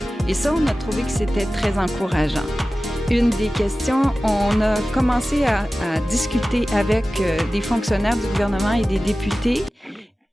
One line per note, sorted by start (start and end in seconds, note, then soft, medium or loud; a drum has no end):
0.00 2.08 G#3 medium
0.00 2.08 A#3 medium
0.00 9.68 D#4 medium
0.00 0.10 F4 medium
0.00 5.92 F4 medium
0.00 0.10 G#4 loud
0.00 9.68 D#5 medium
0.00 0.10 G#5 medium
0.08 0.15 C4 medium
0.08 shaker soft
0.19 0.52 F1 loud
0.19 0.27 C4 loud
0.19 0.26 C4 medium
0.19 0.63 F4 medium
0.19 0.26 F4 medium
0.19 0.63 G#4 medium
0.19 0.26 G#4 medium
0.19 0.63 G#5 medium
0.19 kick loud
0.19 closed hi-hat medium
0.19 shaker soft
0.32 0.39 C4 medium
0.32 cross-stick medium
0.32 closed hi-hat soft
0.32 shaker soft
0.43 0.51 C4 medium
0.43 open hi-hat loud
0.43 high conga medium
0.43 shaker medium
0.56 0.88 F1 medium
0.56 0.63 C4 loud
0.56 0.66 C4 medium
0.56 0.66 F4 medium
0.56 0.66 C5 medium
0.56 closed hi-hat soft
0.56 shaker soft
0.68 0.75 C4 medium
0.68 1.11 D#4 medium
0.68 1.11 G4 medium
0.68 1.11 G5 medium
0.68 kick loud
0.68 clap loud
0.68 closed hi-hat medium
0.68 shaker soft
0.80 0.87 C4 medium
0.80 closed hi-hat soft
0.80 shaker soft
0.92 1.24 F1 medium
0.92 2.02 C4 medium
0.92 1.02 C4 loud
0.92 1.02 F4 medium
0.92 1.02 G#4 loud
0.92 open hi-hat loud
0.92 low conga loud
0.92 shaker medium
1.04 closed hi-hat soft
1.04 high conga medium
1.04 shaker soft
1.16 2.02 G#3 medium
1.16 2.02 F4 loud
1.16 2.02 F5 medium
1.16 kick loud
1.16 closed hi-hat medium
1.16 shaker soft
1.28 1.65 F1 loud
1.28 1.34 C4 loud
1.28 1.34 F4 medium
1.28 1.34 A#4 loud
1.28 cross-stick medium
1.28 closed hi-hat soft
1.28 high conga medium
1.28 shaker soft
1.40 open hi-hat loud
1.40 shaker medium
1.52 closed hi-hat soft
1.52 shaker soft
1.64 1.84 F2 medium
1.64 1.70 C4 medium
1.64 1.70 F4 medium
1.64 1.70 G#4 loud
1.64 kick loud
1.64 clap loud
1.64 closed hi-hat medium
1.64 shaker soft
1.76 closed hi-hat soft
1.76 shaker soft
1.88 1.98 F1 loud
1.88 1.98 C4 medium
1.88 1.98 F4 medium
1.88 1.98 A#4 medium
1.88 open hi-hat loud
1.88 shaker medium
2.00 shaker soft
2.12 2.45 D#1 loud
2.12 5.92 D#3 medium
2.12 2.18 A#3 medium
2.12 9.68 D#4 medium
2.12 2.18 D#4 medium
2.12 2.18 F4 medium
2.12 2.55 G4 medium
2.12 2.19 A#4 loud
2.12 4.02 A#4 medium
2.12 2.55 A#4 loud
2.12 2.55 A#5 loud
2.12 kick loud
2.12 closed hi-hat medium
2.12 shaker soft
2.24 2.31 D#4 medium
2.24 closed hi-hat soft
2.24 shaker soft
2.36 2.43 D#4 medium
2.36 open hi-hat loud
2.36 ride medium
2.36 high conga medium
2.36 shaker medium
2.48 2.80 D#1 medium
2.48 2.58 A#3 medium
2.48 2.58 D#4 medium
2.48 2.58 G#4 medium
2.48 2.55 A#4 medium
2.48 closed hi-hat soft
2.48 shaker soft
2.60 3.22 G4 medium
2.60 3.22 A#4 loud
2.60 3.22 A#5 loud
2.60 kick loud
2.60 clap loud
2.60 closed hi-hat medium
2.60 high conga medium
2.60 shaker soft
2.72 2.79 G#4 medium
2.72 closed hi-hat soft
2.72 shaker soft
2.84 3.17 D#1 medium
2.84 2.94 A#3 loud
2.84 2.91 D#4 medium
2.84 2.94 D#4 medium
2.84 2.94 F4 loud
2.84 open hi-hat loud
2.84 ride medium
2.84 low conga medium
2.84 shaker medium
2.96 3.03 G#4 loud
2.96 closed hi-hat soft
2.96 high conga medium
2.96 shaker soft
3.08 3.15 D#4 medium
3.08 kick loud
3.08 closed hi-hat medium
3.08 shaker soft
3.20 3.52 D#1 loud
3.20 3.26 A#3 loud
3.20 3.26 D#4 medium
3.20 3.27 D#4 medium
3.20 3.26 G4 loud
3.20 closed hi-hat soft
3.20 shaker soft
3.32 3.39 F4 loud
3.32 3.94 G4 medium
3.32 3.94 A#4 loud
3.32 3.94 A#5 medium
3.32 cross-stick medium
3.32 open hi-hat loud
3.32 ride medium
3.32 shaker medium
3.44 3.51 D#4 medium
3.44 closed hi-hat soft
3.44 shaker soft
3.56 3.66 D#2 medium
3.56 3.62 A#3 medium
3.56 3.62 D#4 medium
3.56 3.63 D#4 medium
3.56 3.62 F4 loud
3.56 kick loud
3.56 clap loud
3.56 closed hi-hat medium
3.56 shaker soft
3.68 3.75 F4 loud
3.68 closed hi-hat soft
3.68 high conga medium
3.68 shaker soft
3.80 3.90 C#2 medium
3.80 3.90 A#3 medium
3.80 3.90 D#4 medium
3.80 3.87 D#4 medium
3.80 3.90 G4 medium
3.80 open hi-hat loud
3.80 ride medium
3.80 shaker medium
3.92 3.99 D#4 medium
3.92 shaker soft
4.04 4.37 D#1 loud
4.04 5.94 C3 medium
4.04 4.10 A#3 medium
4.04 4.10 D#4 medium
4.04 4.10 F4 medium
4.04 4.11 G4 loud
4.04 4.47 G4 medium
4.04 4.47 A#4 medium
4.04 4.47 A#5 medium
4.04 kick loud
4.04 closed hi-hat medium
4.04 shaker soft
4.16 4.23 D#4 medium
4.16 cross-stick medium
4.16 closed hi-hat soft
4.16 shaker soft
4.28 4.35 D#4 medium
4.28 open hi-hat loud
4.28 ride medium
4.28 high conga medium
4.28 shaker medium
4.40 4.72 D#1 medium
4.40 4.50 A#3 medium
4.40 4.50 D#4 medium
4.40 4.47 G#4 loud
4.40 4.50 G#4 medium
4.40 closed hi-hat soft
4.40 shaker soft
4.52 4.95 D#4 medium
4.52 4.59 D#4 medium
4.52 4.95 C5 medium
4.52 4.95 C6 medium
4.52 kick loud
4.52 clap loud
4.52 closed hi-hat medium
4.52 shaker soft
4.64 4.71 D#4 medium
4.64 closed hi-hat soft
4.64 shaker soft
4.76 5.09 D#1 medium
4.76 4.86 A#3 loud
4.76 4.86 D#4 medium
4.76 4.86 F4 loud
4.76 5.86 A#4 loud
4.76 open hi-hat loud
4.76 ride medium
4.76 low conga medium
4.76 shaker medium
4.88 closed hi-hat soft
4.88 high conga medium
4.88 shaker soft
5.00 5.86 A#4 medium
5.00 5.86 C#5 loud
5.00 5.86 C#6 medium
5.00 kick loud
5.00 closed hi-hat medium
5.00 shaker soft
5.12 5.44 D#1 loud
5.12 5.18 A#3 loud
5.12 5.18 D#4 medium
5.12 5.18 G4 loud
5.12 cross-stick medium
5.12 closed hi-hat soft
5.12 high conga medium
5.12 shaker soft
5.24 open hi-hat loud
5.24 ride medium
5.24 shaker medium
5.36 closed hi-hat soft
5.36 shaker soft
5.48 5.58 D#2 medium
5.48 5.54 A#3 medium
5.48 5.54 D#4 medium
5.48 5.54 F4 loud
5.48 kick loud
5.48 clap loud
5.48 closed hi-hat medium
5.48 shaker soft
5.60 closed hi-hat soft
5.60 shaker soft
5.72 5.82 C#2 medium
5.72 5.82 A#3 medium
5.72 5.82 D#4 medium
5.72 5.82 G4 medium
5.72 open hi-hat loud
5.72 ride medium
5.72 shaker medium
5.84 shaker soft
5.96 6.29 G#1 loud
5.96 9.68 G#3 medium
5.96 6.02 G#3 medium
5.96 9.68 C4 medium
5.96 6.02 C4 medium
5.96 6.02 D#4 medium
5.96 6.39 G#4 medium
5.96 6.39 C5 loud
5.96 6.03 C5 loud
5.96 6.39 C6 loud
5.96 kick loud
5.96 closed hi-hat loud
5.96 shaker soft
6.08 6.15 D#4 medium
6.08 closed hi-hat soft
6.08 shaker soft
6.20 6.27 D#4 medium
6.20 open hi-hat loud
6.20 ride medium
6.20 high conga medium
6.20 shaker medium
6.32 6.65 G#1 medium
6.32 6.42 G#3 medium
6.32 6.42 C4 medium
6.32 6.42 G#4 medium
6.32 6.39 C5 medium
6.32 closed hi-hat soft
6.32 shaker soft
6.43 6.51 D#4 medium
6.43 7.06 G#4 medium
6.43 7.06 C5 loud
6.43 7.06 C6 loud
6.43 kick loud
6.43 clap loud
6.43 closed hi-hat loud
6.43 high conga medium
6.43 shaker soft
6.56 6.63 A#4 medium
6.56 closed hi-hat soft
6.56 shaker soft
6.68 7.01 G#1 medium
6.68 6.78 G#3 loud
6.68 6.78 C4 medium
6.68 6.75 D#4 medium
6.68 6.78 D#4 loud
6.68 open hi-hat loud
6.68 ride medium
6.68 low conga medium
6.68 shaker medium
6.80 6.87 A#4 loud
6.80 closed hi-hat soft
6.80 high conga medium
6.80 shaker soft
6.92 6.99 D#4 medium
6.92 kick loud
6.92 closed hi-hat loud
6.92 shaker soft
7.04 7.36 G#1 loud
7.04 7.10 G#3 loud
7.04 7.10 C4 medium
7.04 7.11 D#4 medium
7.04 7.10 F4 loud
7.04 closed hi-hat soft
7.04 shaker soft
7.15 7.23 G4 loud
7.15 7.78 G#4 medium
7.15 7.78 C5 loud
7.15 7.78 C6 medium
7.15 cross-stick medium
7.15 open hi-hat loud
7.15 ride medium
7.15 shaker medium
7.28 7.35 D#4 medium
7.28 closed hi-hat soft
7.28 shaker soft
7.39 7.50 G#2 medium
7.39 7.46 G#3 medium
7.39 7.46 C4 medium
7.39 7.46 D#4 loud
7.39 7.47 D#4 medium
7.39 kick loud
7.39 clap loud
7.39 closed hi-hat loud
7.39 shaker soft
7.52 7.59 G4 medium
7.52 closed hi-hat soft
7.52 high conga medium
7.52 shaker soft
7.64 7.74 D#1 medium
7.64 7.74 G#3 medium
7.64 7.74 C4 medium
7.64 7.71 D#4 medium
7.64 7.74 F4 medium
7.64 open hi-hat loud
7.64 ride medium
7.64 shaker medium
7.76 7.83 D#4 medium
7.76 shaker soft
7.87 8.21 G#1 loud
7.87 7.94 G#3 medium
7.87 7.94 C4 medium
7.87 7.94 D#4 medium
7.87 8.31 G4 medium
7.87 7.95 G#4 loud
7.87 8.31 A#4 medium
7.87 8.31 A#5 medium
7.87 kick loud
7.87 closed hi-hat loud
7.87 shaker soft
8.00 8.07 D#4 medium
8.00 cross-stick medium
8.00 closed hi-hat soft
8.00 shaker soft
8.12 8.19 D#4 medium
8.12 open hi-hat loud
8.12 ride medium
8.12 high conga loud
8.12 shaker medium
8.24 8.56 G#1 medium
8.24 8.34 G#3 medium
8.24 8.34 C4 medium
8.24 8.34 G#4 medium
8.24 8.31 A#4 medium
8.24 closed hi-hat soft
8.24 shaker soft
8.35 8.79 C4 medium
8.35 8.79 G#4 medium
8.35 8.79 G#5 medium
8.35 kick loud
8.35 clap loud
8.35 closed hi-hat loud
8.35 high conga medium
8.35 shaker soft
8.48 8.55 D#4 medium
8.48 closed hi-hat soft
8.48 shaker soft
8.60 8.93 G#1 medium
8.60 8.70 G#3 loud
8.60 8.70 C4 medium
8.60 8.70 D#4 loud
8.60 9.68 C5 loud
8.60 open hi-hat loud
8.60 ride medium
8.60 low conga medium
8.60 shaker medium
8.72 closed hi-hat soft
8.72 high conga medium
8.72 shaker soft
8.83 9.68 D#4 medium
8.83 9.68 G4 loud
8.83 9.68 G5 loud
8.83 kick loud
8.83 closed hi-hat loud
8.83 shaker soft
8.96 9.28 G#1 loud
8.96 9.02 G#3 loud
8.96 9.02 C4 medium
8.96 9.02 F4 loud
8.96 cross-stick medium
8.96 closed hi-hat soft
8.96 high conga loud
8.96 shaker soft
9.07 open hi-hat loud
9.07 ride medium
9.07 shaker medium
9.20 closed hi-hat soft
9.20 shaker soft
9.31 9.42 G#2 medium
9.31 9.38 G#3 medium
9.31 9.38 C4 medium
9.31 9.38 D#4 loud
9.31 kick loud
9.31 snare loud
9.31 clap loud
9.31 closed hi-hat loud
9.31 shaker soft
9.44 closed hi-hat soft
9.44 shaker soft
9.56 9.66 D#1 medium
9.56 9.66 G#3 medium
9.56 9.66 C4 medium
9.56 9.66 F4 medium
9.56 open hi-hat loud
9.56 ride medium
9.56 shaker medium